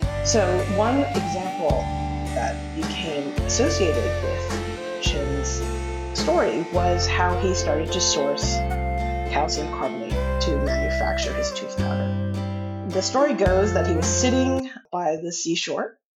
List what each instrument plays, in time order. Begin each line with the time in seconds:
0.02 fingered electric bass G1, steel-string acoustic guitar G2 D3 G3 B3 D4 G4, shakuhachi D5, kick, ride
0.31 ride
0.57 steel-string acoustic guitar G3 B3 D4 G4, ride
0.85 steel-string acoustic guitar G3 B3 D4 G4, shakuhachi F5
1.12 steel-string acoustic guitar G3 B3 D4 G4, shakuhachi G5, snare, ride
1.41 steel-string acoustic guitar G3 B3 D4 G4, shakuhachi G5
1.68 fingered electric bass D2, steel-string acoustic guitar G2 D3 G3 B3 D4 G4, kick, ride
2.25 steel-string acoustic guitar G3 B3 D4 G4, ride
2.80 steel-string acoustic guitar G3 B3 D4 G4, snare, ride
3.08 steel-string acoustic guitar G3 B3 D4 G4
3.36 fingered electric bass F1, steel-string acoustic guitar F2 C3 F3 A3 C4 A4, shakuhachi D5, kick, ride
3.66 ride
3.92 steel-string acoustic guitar F3 A3 C4 A4, ride
4.23 shakuhachi C5
4.48 steel-string acoustic guitar F3 A3 C4 A4, shakuhachi A4, snare, ride
4.77 shakuhachi C5
5.04 fingered electric bass C2, steel-string acoustic guitar F2 C3 F3 A3 C4 A4, shakuhachi A4, kick, ride
5.60 steel-string acoustic guitar F3 A3 C4 A4, ride
6.17 steel-string acoustic guitar F3 A3 C4 A4, snare, ride
6.73 fingered electric bass F1, steel-string acoustic guitar F2 C3 F3 A3 C4 A4, shakuhachi A4
7.29 steel-string acoustic guitar F3 A3 C4 A4, shakuhachi C5
7.57 steel-string acoustic guitar F3 A3 C4 A4
7.86 steel-string acoustic guitar F3 A3 C4 A4, shakuhachi C5
8.13 steel-string acoustic guitar F3 A3 C4 A4
8.41 fingered electric bass C2, steel-string acoustic guitar F2 C3 F3 A3 C4 A4, shakuhachi F5
8.70 shakuhachi F#5
8.75 shakuhachi F5
8.98 steel-string acoustic guitar F3 A3 C4 A4
9.26 steel-string acoustic guitar F3 A3 C4 A4
9.55 steel-string acoustic guitar F3 A3 C4 A4
9.82 steel-string acoustic guitar F3 A3 C4 A4
10.10 fingered electric bass C2, steel-string acoustic guitar C3 G3 C4 E4 G4, shakuhachi C5
10.66 steel-string acoustic guitar G3 C4 E4 G4, shakuhachi E5
11.22 steel-string acoustic guitar G3 C4 E4 G4, shakuhachi D5
11.52 shakuhachi C5
11.77 fingered electric bass G2, steel-string acoustic guitar C3 G3 C4 E4 G4
12.34 steel-string acoustic guitar G3 C4 E4 G4
12.90 steel-string acoustic guitar G3 C4 E4 G4
13.18 steel-string acoustic guitar C4 E4 G4
13.46 steel-string acoustic guitar F2 C3 F3 C4 F4 A4, fingered electric bass F2, shakuhachi A#4, kick, closed hi-hat
13.50 shakuhachi A4
14.02 steel-string acoustic guitar F3 C4 F4 A4, shakuhachi C5, snare, closed hi-hat
14.57 steel-string acoustic guitar F3, shakuhachi C5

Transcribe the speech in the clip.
So, one example that became associated with Chen's story was how he started to source calcium carbonate to manufacture his tooth powder. The story goes that he was sitting by the seashore